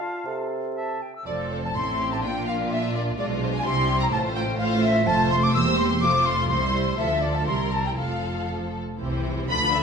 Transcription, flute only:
Already playing: A5
0.76 A5
1.02 G5
1.15 E6
1.27 D5
1.52 C5
1.64 A5
1.76 C6
2.13 A5
2.24 G5
2.48 F5
2.72 E5
2.95 D5
3.19 D5
3.44 C5
3.56 G#5
3.66 C6
4.02 A#5
4.12 A5
4.35 G5
4.58 F5
4.82 E5
5.06 A5
5.30 C6
5.43 D6
5.54 E6
5.77 C6
6.01 D6
6.25 C6
6.48 C6
6.97 E5
7.22 D5
7.35 A5
7.46 C6
7.71 A5
7.87 G5
7.98 F5

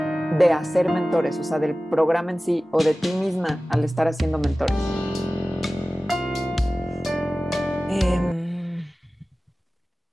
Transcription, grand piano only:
Already playing: D#3 F#3 C4 D4 D#4 F4 C5 D5 D#5 F5
0.86 F3 A3 D#4 F4 F5
4.68 G3 A3 D4 G4 G5
6.09 F4 F5
7.06 D4 D5
7.52 D4 D5
8.02 C4 C5

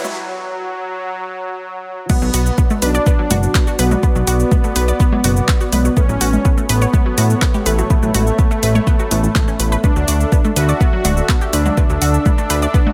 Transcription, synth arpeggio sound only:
0.04 F#3
2.10 B3 B4
2.22 F#3 F#4
2.34 F#4 F#5
2.58 B3 B4
2.70 A3 A4
2.82 B4 B5
2.95 D5 D6
3.06 B3 B4
3.19 F#3 F#4
3.31 F#4 F#5
3.55 B3 B4
3.67 F#4 F#5
3.79 B4 B5
3.91 F#3 F#4
4.03 B3 B4
4.16 F#3 F#4
4.27 F#4 F#5
4.52 B3 B4
4.64 A3 A4
4.76 B4 B5
4.88 D5 D6
5.00 B3 B4
5.12 F#3 F#4
5.24 F#4 F#5
5.48 B3 B4
5.61 F#4 F#5
5.73 B4 B5
5.85 F#3 F#4
5.97 B3 B4
6.09 F#3 F#4
6.21 F#4 F#5
6.45 B3 B4
6.58 A3 A4
6.69 B4 B5
6.82 C#5 C#6
6.93 B3 B4
7.06 F#3 F#4
7.18 F#4 F#5
7.42 B3 B4
7.54 G4 G5
7.66 B4 B5
7.78 F#3 F#4
7.90 B3 B4
8.03 F#3 F#4
8.14 F#4 F#5
8.39 B3 B4
8.51 A3 A4
8.63 B4 B5
8.75 C#5 C#6
8.87 B3 B4
8.99 F#3 F#4
9.11 B3 B4
9.35 B3 B4
9.48 C#4 C#5
9.60 B4 B5
9.72 B4 B5
9.84 B3 B4
9.96 F#3 F#4
10.08 F#4 F#5
10.32 B3 B4
10.45 A3 A4
10.56 B4 B5
10.69 D5 D6
10.81 B3 B4
10.93 F#3 F#4
11.05 F#4 F#5
11.29 B3 B4
11.41 G4 G5
11.53 B4 B5
11.66 F#3 F#4
11.77 B3 B4
11.90 F#3 F#4
12.02 F#4 F#5
12.26 B3 B4
12.38 A3 A4
12.50 B4 B5
12.62 D5 D6
12.74 B3 B4
12.87 F#3 F#4

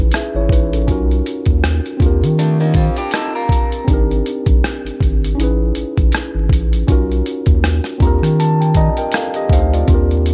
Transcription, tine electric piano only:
Already playing: C#4 D#4 E4 G#4 B4
0.15 G#4 E5
0.36 E4 C#5
0.52 D#4 B4
0.74 C#4 A4
0.87 C#4 D#4 F4 F#4
0.92 A#4
1.97 C4 D4
2.02 F4 G4
2.06 A#4
3.85 C4 D4
3.89 D#4 G4
3.93 A#4
5.35 C#4 D#4
5.40 E4 G#4 B4
6.87 C#4 D#4 F4 F#4
6.92 A#4
7.98 C4 D4
8.02 F4 G4 A#5
8.07 A#4
8.40 A5
8.61 G5
8.77 D5 D#5 A#5
8.98 A#4 G5
9.15 A4 F5
9.36 G4 D#5
9.53 D#4 C5 F5
9.73 F4 D5
9.85 C4 D4
9.90 F4 G4
9.94 A#4

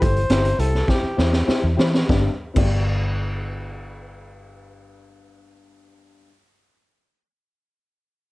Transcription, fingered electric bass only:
0.02 G1
0.30 G1
0.59 C2
1.03 muted fingered electric bass stroke
1.18 E2
1.48 muted fingered electric bass stroke
1.64 E2
1.78 E3
2.10 G1
2.56 G1

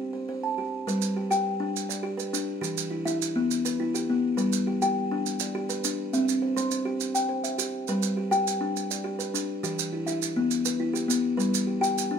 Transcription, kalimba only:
Already playing: G4
0.13 C5
0.29 C5
0.43 A5
0.58 G4
0.87 G3 B4
1.16 G4
1.30 G4 G5
1.60 D4
1.89 D5
2.03 G4
2.17 B4
2.33 D4
2.61 E3 G4
2.90 E4
3.05 E4 E5
3.36 B3
3.65 B4
3.80 E4
3.94 G4
4.09 B3
4.37 G3 B4
4.67 G4
4.82 G4 G5
5.11 D4
5.41 D5
5.55 G4
5.69 B4
5.85 D4
6.13 C4 E5
6.42 C5
6.57 C5 C6
6.85 G4
7.15 G5
7.29 C5
7.44 E5
7.58 G4
7.89 G3 B4
8.17 G4
8.31 G4 G5
8.61 D4
8.91 D5
9.04 G4
9.19 B4
9.34 D4
9.63 E3 G4
9.93 E4
10.06 E4 E5
10.36 B3
10.65 B4
10.80 E4
10.93 G4
11.08 B3
11.37 G3 B4
11.67 G4
11.81 G4 G5
12.11 D4

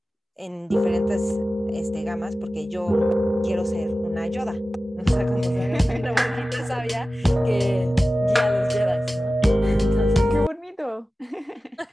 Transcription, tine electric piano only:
0.70 G#3 G4 A#4
0.76 C5
2.88 G#3 G4 A#4
2.94 B4
3.01 C5
5.06 B2 B3
5.10 A#4 D#5
7.24 B2 B3 A#4
7.30 C#5
7.36 D#5
9.43 G#3 G4 A#4
9.49 C5

